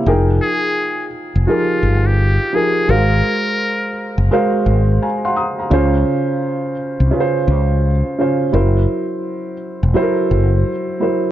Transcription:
0.06 fretless electric bass F1, felt piano F3 D#4 G#4 A#4 G5
0.42 muted trumpet G#4
1.36 fretless electric bass F1
1.47 felt piano F3 D#4 G4 G#4 A#4, muted trumpet F4
1.83 fretless electric bass G1
2.06 muted trumpet G4
2.53 felt piano F3 D#4 G4 G#4 A#4, muted trumpet G#4
2.88 fretless electric bass G#1, felt piano G#3 F#4 A#4 C5 F5, muted trumpet A#4
4.18 fretless electric bass F#1
4.31 felt piano G#3 F#4 A#4 C5 F5
4.66 fretless electric bass G#1
5.02 felt piano F5 G#5 A#5
5.25 felt piano F5 F#5 C6
5.36 felt piano A#5 D#6
5.59 felt piano F5 A#5
5.70 fretless electric bass C#2, felt piano C#3 C#4 F4 C5
7.00 fretless electric bass C2
7.11 felt piano C#3 C#4 F4 B4
7.20 felt piano C5
7.48 fretless electric bass C#2
8.19 felt piano C#3 C#4 F4 C5
8.52 fretless electric bass F#1, felt piano F#3 E4 A#4 C5
9.83 fretless electric bass E1
9.94 felt piano F#3 E4 A4 C5
10.02 felt piano A#4
10.31 fretless electric bass F#1
11.00 felt piano F#3 E4 A#4 C5

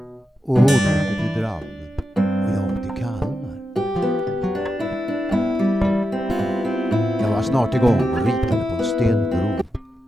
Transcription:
0.55 steel-string acoustic guitar G2 B3
0.68 steel-string acoustic guitar D4
1.07 muted steel-string acoustic guitar stroke
1.61 muted steel-string acoustic guitar stroke
2.16 steel-string acoustic guitar G2 C4
2.69 muted steel-string acoustic guitar stroke
3.23 muted steel-string acoustic guitar stroke
3.76 steel-string acoustic guitar G2 G4
4.02 steel-string acoustic guitar B3
4.27 steel-string acoustic guitar D3
4.55 steel-string acoustic guitar D4
4.79 steel-string acoustic guitar G2 E4
5.08 steel-string acoustic guitar D4
5.31 steel-string acoustic guitar G2 E4
5.59 steel-string acoustic guitar G3
5.85 steel-string acoustic guitar E3
6.12 steel-string acoustic guitar C4
6.39 steel-string acoustic guitar G2 E4
6.65 steel-string acoustic guitar C4
6.91 steel-string acoustic guitar A2 E4
7.19 steel-string acoustic guitar A3
7.46 steel-string acoustic guitar E3
7.72 steel-string acoustic guitar C4
7.99 steel-string acoustic guitar E2 G4
8.26 steel-string acoustic guitar C4
8.51 steel-string acoustic guitar C3 E4
8.79 steel-string acoustic guitar B3
9.03 steel-string acoustic guitar E3
9.31 steel-string acoustic guitar C4
9.57 steel-string acoustic guitar G2

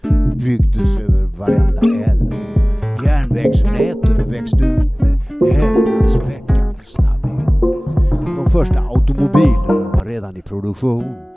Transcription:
0.10 kick
0.26 low conga
0.35 open hi-hat
0.59 kick
0.84 kick, open hi-hat
1.09 kick
1.33 open hi-hat
1.47 synth stab A#3 C#4 G#4 C5, high conga
1.58 kick
1.82 synth stab A#3 C#4 G#4 A#4, open hi-hat
2.07 kick
2.21 low conga
2.32 open hi-hat
2.56 kick
2.81 open hi-hat
3.05 kick
3.30 open hi-hat, low conga
3.44 synth stab A#3 C#4 G#4 C5, high conga
3.55 kick
3.79 synth stab A#3 C#4 G#4 A#4, open hi-hat
4.04 kick
4.18 low conga
4.28 open hi-hat
4.53 kick
4.77 kick, open hi-hat
5.02 kick
5.27 open hi-hat
5.41 synth stab A#3 F4 F#4 C5, high conga
5.51 kick
5.75 synth stab A#3 F4 F#4 A#4, open hi-hat
6.00 kick
6.14 low conga
6.25 open hi-hat
6.50 kick
6.74 open hi-hat
6.99 kick
7.23 open hi-hat, low conga
7.38 high conga
7.48 kick
7.62 synth stab A#3 F4 F#4 C5
7.72 open hi-hat
7.86 high conga
7.97 kick
8.11 low conga
8.22 open hi-hat
8.46 kick
8.71 kick, open hi-hat
8.95 kick
9.20 open hi-hat
9.34 synth stab G3 D#4 F4 C5, high conga
9.45 kick
9.69 synth stab G3 D#4 F4 A#4, open hi-hat
9.94 kick

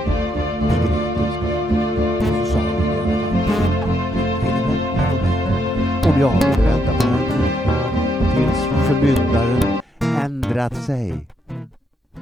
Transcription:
0.07 double bass section D2, cello section D2, viola section A3, french horn section A3 F4, violin section F4 D5, taiko
0.34 double bass section D2, cello section D2, viola section A3, violin section F4 D5
0.61 cello section D2, double bass section D2, viola section A3, violin section F4 D5
0.88 double bass section D2, cello section D2, viola section A3, violin section F4 D5
1.15 cello section D2, double bass section D2, viola section A3, violin section F4 D5
1.42 double bass section D2, cello section D2, viola section A3, violin section F4 D5
1.70 double bass section D2, cello section D2, viola section A3, violin section F4 D5
1.96 double bass section D2, cello section D2, viola section A3, violin section F4 D5
2.23 cello section D2, double bass section D2, viola section A3, violin section F4 D5
2.50 double bass section D2, cello section D2, viola section A3, violin section F4 D5
2.78 double bass section D2, cello section D2, viola section A3, violin section F4 D5
3.05 double bass section D2, cello section D2, viola section A3, violin section F4 D5
3.32 double bass section F1, cello section F2, viola section A3, french horn section C4, violin section F4 C5
3.58 double bass section F1, cello section F2, viola section A3, violin section F4 C5
3.86 double bass section F1, cello section F2, viola section A3, violin section F4 C5
4.13 double bass section F1, cello section F2, viola section A3, violin section F4 C5
4.40 double bass section F1, cello section F2, viola section A3, violin section F4 C5
4.67 double bass section F1, cello section F2, viola section A3, violin section F4 C5
4.94 double bass section F1, cello section F2, viola section A3, violin section F4 C5
5.21 double bass section F1, cello section F2, viola section A3, violin section F4 C5
5.49 double bass section F1, cello section F2, viola section A3, violin section F4 C5
5.76 double bass section F1, cello section F2, viola section A3, violin section F4 C5
6.03 double bass section F1, cello section F2, viola section A3, violin section F4 C5
6.29 double bass section F1, cello section F2, viola section A3, violin section F4 C5
6.57 double bass section D#2, cello section D#2, viola section G3, french horn section G3, violin section G4 C5, taiko
6.83 double bass section D#2, cello section D#2, viola section G3, violin section G4 C5
7.11 double bass section D#2, cello section D#2, viola section G3, violin section G4 C5
7.38 double bass section D#2, cello section D#2, viola section G3, violin section G4 C5
7.65 double bass section D#2, cello section D#2, viola section G3, violin section G4 C5
7.92 double bass section D#2, cello section D#2, viola section G3, violin section G4 C5
8.19 double bass section D#2, cello section D#2, viola section G3, violin section G4 C5, taiko
8.45 double bass section D#2, cello section D#2, viola section G3, violin section G4 C5
8.72 cello section D#2, double bass section D#2, viola section G3, violin section G4 C5
9.00 cello section D#2, double bass section D#2, viola section G3, violin section G4 C5
9.27 double bass section D#2, cello section D#2, viola section G3, violin section G4 C5
9.55 cello section D#2, double bass section D#2, viola section G3, violin section G4 C5

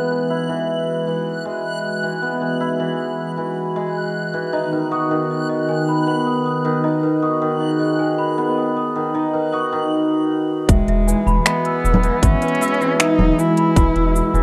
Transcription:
Already playing: analog synth pad E3 G#3 F#4, hammered dulcimer G#3 B3, synth texture F#6
0.11 hammered dulcimer E3
0.30 hammered dulcimer E4
0.49 hammered dulcimer E3
1.07 hammered dulcimer E3
1.45 hammered dulcimer G#3
2.03 hammered dulcimer E3
2.22 hammered dulcimer B3
2.41 hammered dulcimer E3
2.60 hammered dulcimer E4
2.80 hammered dulcimer E3
3.37 hammered dulcimer E3
3.76 hammered dulcimer G#3
4.34 hammered dulcimer E3
4.53 analog synth pad D#3 B3, hammered dulcimer D#4, celesta D#5
4.72 hammered dulcimer D#3, celesta B4
4.91 hammered dulcimer F#4, celesta D#6
5.11 hammered dulcimer D#3, celesta D#6
5.31 celesta D#5
5.49 celesta D#5
5.68 hammered dulcimer D#3, celesta G#5
5.89 celesta B5
6.07 hammered dulcimer B3, celesta B5
6.27 celesta D#6
6.46 celesta D#6
6.65 hammered dulcimer D#3, celesta D#6
6.84 hammered dulcimer D#4, celesta D#5
7.03 hammered dulcimer D#3, celesta B4
7.22 hammered dulcimer F#4, celesta D#6
7.42 hammered dulcimer D#3, celesta D#6
7.61 analog synth pad G#4, celesta D#5
7.80 celesta D#5
7.99 hammered dulcimer D#3, celesta G#5
8.18 celesta B5
8.38 hammered dulcimer B3, celesta B5
8.57 celesta D#6
8.77 celesta D#6
8.96 hammered dulcimer D#3, celesta D#6
9.14 hammered dulcimer D#4, celesta D#5
9.34 hammered dulcimer D#3, celesta B4
9.53 hammered dulcimer F#4, celesta D#6
9.72 hammered dulcimer D#3, celesta D#6
10.68 analog synth bass E1, analog synth pad E3 G#3 F#4, cello G#3, celesta E5, kick, closed hi-hat, shaker
10.88 analog synth bass E1, celesta E5, closed hi-hat
11.07 hammered dulcimer E3, celesta G#5, shaker
11.27 analog synth bass E1, celesta B5, shaker
11.46 hammered dulcimer G#3, cello B3, celesta B5, finger snap, closed hi-hat, shaker
11.65 celesta E6, closed hi-hat
11.84 analog synth bass E1, celesta E6, shaker
11.94 low conga
12.03 hammered dulcimer E3, celesta E6, closed hi-hat, shaker
12.22 analog synth bass G#1, hammered dulcimer B3, cello C#4, celesta E5, kick, closed hi-hat, shaker
12.42 hammered dulcimer E3, celesta B4, closed hi-hat, shaker
12.48 closed hi-hat
12.55 closed hi-hat
12.61 hammered dulcimer E4, celesta E6, closed hi-hat, shaker
12.68 closed hi-hat
12.74 closed hi-hat
12.80 hammered dulcimer E3, celesta E6, shaker
13.00 cello D#4, celesta E5, finger snap, closed hi-hat, shaker
13.19 analog synth bass E1, celesta E5, low conga
13.38 hammered dulcimer E3, cello E4, celesta G#5, shaker
13.57 celesta B5, closed hi-hat
13.76 analog synth bass E1, hammered dulcimer G#3, celesta B5, kick, closed hi-hat, shaker
13.96 analog synth bass E1, celesta E6, closed hi-hat
14.15 celesta E6, shaker
14.34 analog synth bass E1, hammered dulcimer E3, celesta E6, shaker

